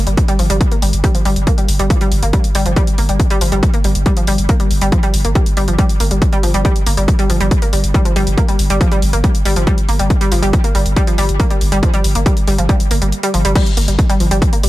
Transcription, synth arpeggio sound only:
0.07 0.16 G3 medium
0.28 0.34 G3 loud
0.39 0.45 F3 medium
0.50 0.56 G3 loud
0.72 0.77 A#3 medium
0.82 0.91 G3 medium
1.04 1.10 G3 loud
1.15 1.21 F3 medium
1.25 1.31 G3 loud
1.47 1.53 A#3 medium
1.58 1.67 G3 medium
1.79 1.85 G3 loud
1.90 1.96 F3 medium
2.01 2.07 G3 loud
2.23 2.28 A#3 medium
2.33 2.42 G3 medium
2.55 2.61 G3 loud
2.66 2.72 F3 medium
2.77 2.82 G3 loud
2.98 3.04 A#3 medium
3.09 3.18 G3 medium
3.31 3.36 G3 loud
3.41 3.47 F3 medium
3.52 3.58 G3 loud
3.74 3.80 A#3 medium
3.84 3.93 G3 medium
4.06 4.12 G3 loud
4.17 4.23 F3 medium
4.28 4.34 G3 loud
4.49 4.55 A#3 medium
4.60 4.69 G3 medium
4.82 4.87 G3 loud
4.92 4.98 F3 medium
5.03 5.09 G3 loud
5.25 5.31 A#3 medium
5.35 5.44 G3 medium
5.57 5.63 G3 loud
5.68 5.74 F3 medium
5.79 5.85 G3 loud
6.00 6.06 A#3 medium
6.11 6.20 G3 medium
6.33 6.38 G3 loud
6.43 6.49 F3 medium
6.54 6.60 G3 loud
6.65 6.71 G3 loud
6.87 6.92 A#3 medium
6.97 7.06 G3 medium
7.19 7.25 G3 loud
7.30 7.36 F3 medium
7.41 7.46 G3 loud
7.62 7.68 A#3 medium
7.73 7.82 G3 medium
7.94 8.00 G3 loud
8.05 8.11 F3 medium
8.16 8.22 G3 loud
8.38 8.44 A#3 medium
8.48 8.57 G3 medium
8.70 8.76 G3 loud
8.81 8.87 F3 medium
8.92 8.97 G3 loud
9.13 9.19 A#3 medium
9.24 9.33 G3 medium
9.45 9.51 G3 loud
9.56 9.62 F3 medium
9.67 9.73 G3 loud
9.89 9.95 A#3 medium
9.99 10.08 G3 medium
10.21 10.27 G3 loud
10.32 10.38 F3 medium
10.42 10.48 G3 loud
10.64 10.70 A#3 medium
10.75 10.84 G3 medium
10.96 11.02 G3 loud
11.07 11.13 F3 medium
11.18 11.24 G3 loud
11.40 11.46 A#3 medium
11.51 11.59 G3 medium
11.72 11.78 G3 loud
11.83 11.89 F3 medium
11.94 12.00 G3 loud
12.15 12.21 A#3 medium
12.26 12.35 G3 medium
12.48 12.54 G3 loud
12.58 12.64 F3 medium
12.69 12.75 G3 loud
12.91 12.97 A#3 medium
13.02 13.10 G3 medium
13.23 13.29 G3 loud
13.34 13.40 F3 medium
13.45 13.51 G3 loud
13.56 13.62 G3 loud
13.77 13.83 A#3 medium
13.88 13.97 G3 medium
14.10 14.15 G3 loud
14.20 14.26 F3 medium
14.31 14.37 G3 loud
14.53 14.59 A#3 medium
14.64 14.69 G3 medium

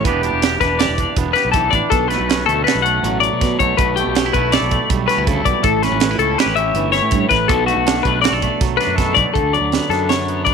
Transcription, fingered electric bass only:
0.05 0.29 E1 loud
0.33 0.57 E1 medium
0.61 0.85 E1 medium
0.88 1.05 E1 medium
1.16 1.33 E1 medium
1.45 1.69 B1 medium
1.73 1.81 A1 medium
1.91 2.16 B1 medium
2.19 2.44 B1 medium
2.48 2.64 D2 medium
2.75 2.99 B1 medium
3.03 3.27 A1 medium
3.33 3.56 B2 medium
3.59 3.76 B1 medium
3.78 4.02 B1 loud
4.07 4.31 B1 medium
4.34 4.58 B1 medium
4.61 4.77 B1 medium
4.90 5.06 B1 medium
5.17 5.41 D2 medium
5.45 5.53 B1 medium
5.64 5.88 A1 loud
5.91 6.16 A1 medium
6.18 6.35 C#2 medium
6.46 6.71 A1 medium
6.74 6.99 G1 loud
7.02 7.27 A2 medium
7.30 7.49 A1 medium
7.49 7.73 B1 loud
7.76 8.01 B1 medium
8.05 8.29 B1 loud
8.31 8.48 B1 medium
8.61 8.77 B1 medium
8.87 9.12 F#2 medium
9.16 9.24 B1 medium
9.35 9.42 D2 medium
9.42 9.59 D2 medium
9.60 9.78 D2 medium
9.89 10.54 F#2 medium

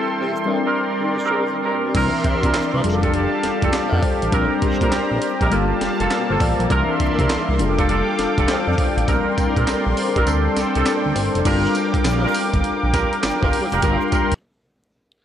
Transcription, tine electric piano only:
0.00 0.44 G3 medium
0.00 0.45 C4 medium
0.00 0.46 E4 medium
0.00 0.50 A4 medium
0.45 1.91 G3 medium
0.45 1.92 C4 medium
0.45 1.92 D4 medium
0.45 1.92 A#4 medium
1.94 2.84 E3 medium
1.94 2.84 C4 medium
1.94 2.83 D4 medium
1.94 2.84 A#4 medium
2.83 4.29 G3 medium
2.83 4.29 D4 medium
2.83 4.30 F4 medium
2.83 2.93 G#4 medium
2.92 3.46 A4 medium
3.73 3.91 G4 medium
3.92 4.02 A4 medium
4.02 4.21 C5 medium
4.22 4.50 D5 medium
4.31 5.48 G3 medium
4.31 5.49 C4 medium
4.31 5.49 D4 medium
4.31 5.49 A#4 medium
5.51 6.67 G3 medium
5.51 6.68 A#3 medium
5.51 6.68 F4 medium
5.51 6.10 A4 medium
6.11 6.29 A#4 medium
6.11 6.29 F5 medium
6.30 6.40 C5 medium
6.30 6.67 A5 medium
6.41 6.59 D5 medium
6.60 6.70 A#4 medium
6.70 7.59 E3 medium
6.70 7.59 C4 medium
6.70 7.58 D4 medium
6.70 7.60 A#4 medium
7.58 9.04 G3 medium
7.58 9.05 D4 medium
7.58 9.05 F4 medium
7.58 7.68 G#4 medium
7.67 9.09 A4 medium
8.49 8.67 C5 medium
8.68 8.96 D5 medium
8.97 9.25 F5 medium
9.07 10.24 G3 medium
9.07 10.24 C4 medium
9.07 10.24 D4 medium
9.07 9.37 A#4 medium
9.38 9.56 A#4 medium
9.57 9.67 G4 medium
9.68 9.86 A4 medium
9.87 9.97 A#4 medium
9.97 10.15 C5 medium
10.17 10.44 D5 medium
10.26 11.42 G3 medium
10.26 11.43 C4 medium
10.26 11.43 D4 medium
10.26 10.56 A4 medium
11.05 11.15 D5 medium
11.16 11.34 C5 medium
11.35 11.63 A4 medium
11.44 13.78 G3 medium
11.44 13.79 D4 medium
11.44 13.79 F4 medium
11.44 13.80 A#4 medium
13.82 14.34 G3 medium
13.82 14.34 D4 medium
13.82 14.34 F4 medium
13.82 14.34 A#4 medium

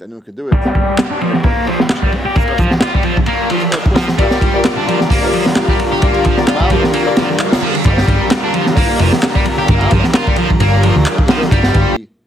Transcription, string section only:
4.19 4.32 F4 medium
4.19 4.32 G4 medium
4.19 4.32 A#4 medium
4.19 4.32 D5 medium
4.54 4.61 F4 medium
4.54 4.61 G4 medium
4.54 4.61 A#4 medium
4.54 4.61 D5 loud
4.88 5.00 F4 medium
4.88 5.00 G4 medium
4.88 5.01 A#4 medium
4.88 5.00 D5 medium
5.23 5.30 F4 medium
5.23 5.30 G4 medium
5.23 5.30 A#4 medium
5.23 5.30 D5 loud
5.56 5.64 F4 medium
5.56 5.64 G4 medium
5.56 5.64 A#4 medium
5.56 5.64 F5 medium
6.02 6.15 F4 medium
6.02 6.15 G4 medium
6.02 6.15 A#4 medium
6.02 6.15 D5 medium
6.38 6.44 F4 medium
6.38 6.44 G4 medium
6.38 6.44 A#4 medium
6.38 6.44 D5 loud
6.71 6.84 F4 medium
6.71 6.84 G4 medium
6.71 6.84 A#4 medium
6.71 6.84 D5 medium
7.06 7.13 F4 medium
7.06 7.13 G4 medium
7.06 7.13 A#4 medium
7.06 7.13 D5 loud
7.40 7.48 F4 medium
7.40 7.48 G4 medium
7.40 7.48 A#4 medium
7.40 7.48 F5 medium

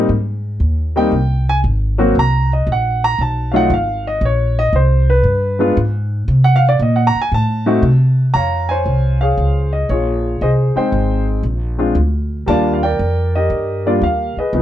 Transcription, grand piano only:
0.96 1.11 G3 medium
0.96 1.11 A#3 medium
0.96 1.11 C4 medium
0.96 1.11 D#4 medium
0.96 1.45 G5 medium
1.49 1.59 G#5 loud
1.98 2.14 F#3 medium
1.98 2.14 A#3 medium
1.98 2.14 C4 medium
1.98 2.14 F#4 medium
2.19 2.51 A#5 medium
2.53 2.68 D#5 medium
2.72 3.04 F#5 medium
3.04 3.20 A#5 loud
3.21 3.54 A5 medium
3.52 3.69 F#3 medium
3.52 3.69 A3 medium
3.52 3.69 D#4 medium
3.52 3.69 F4 medium
3.52 3.54 F5 medium
3.56 3.71 F#5 loud
3.74 4.06 F5 medium
4.07 4.23 D#5 medium
4.25 4.58 C#5 medium
4.59 4.74 D#5 loud
4.76 5.09 C5 medium
5.10 5.73 B4 medium
5.59 5.75 G#3 medium
5.59 5.75 B3 medium
5.59 5.75 D4 medium
5.59 5.75 F4 medium
6.44 6.62 F#5 loud
6.56 6.68 F5 loud
6.69 6.78 D5 medium
6.82 6.98 D#5 medium
6.96 7.14 F#5 medium
7.07 7.19 A#5 loud
7.21 7.31 G#5 loud
7.34 8.24 A5 medium
7.66 7.81 A3 medium
7.66 7.82 C4 medium
7.66 7.82 D#4 medium
7.66 7.82 F#4 medium
8.34 8.70 C#5 medium
8.34 9.19 F5 medium
8.34 8.70 A#5 medium
8.69 9.70 C5 medium
8.69 9.21 C#5 medium
8.69 9.17 G#5 medium
9.21 9.90 G#4 medium
9.21 9.88 C#5 medium
9.21 9.74 F5 medium
9.73 9.88 D#5 medium
9.90 10.39 F4 medium
9.90 10.39 G#4 medium
9.90 10.43 C#5 medium
10.42 10.77 G#4 medium
10.42 10.76 C5 medium
10.42 10.50 D#5 medium
10.76 11.41 G#3 medium
10.76 11.41 C4 medium
10.76 11.41 D#4 medium
10.76 11.41 G#4 soft
10.76 11.25 C5 medium
10.76 11.41 G5 medium
11.78 11.94 G#3 medium
11.78 11.94 C4 medium
11.78 11.94 D4 medium
11.78 11.94 F4 medium
12.46 12.78 G3 medium
12.46 12.79 A#3 medium
12.46 12.79 D4 medium
12.46 12.79 F4 medium
12.46 12.83 D5 medium
12.46 12.72 F5 medium
12.46 12.71 A5 loud
12.74 12.83 F5 medium
12.83 13.35 A#4 medium
12.83 13.83 D5 medium
12.83 13.36 G5 medium
13.35 14.34 G4 medium
13.35 14.34 A#4 medium
13.35 13.83 D#5 medium
13.86 14.01 G3 medium
13.86 14.01 A#3 medium
13.86 14.01 D4 medium
13.86 14.01 F4 medium
13.86 14.02 D5 medium
14.03 14.35 F5 medium
14.38 14.62 G#4 medium
14.38 14.62 B4 medium
14.38 14.62 D#5 medium
14.54 14.62 F3 medium
14.54 14.62 G#3 medium
14.54 14.62 B3 medium
14.54 14.62 D#4 medium

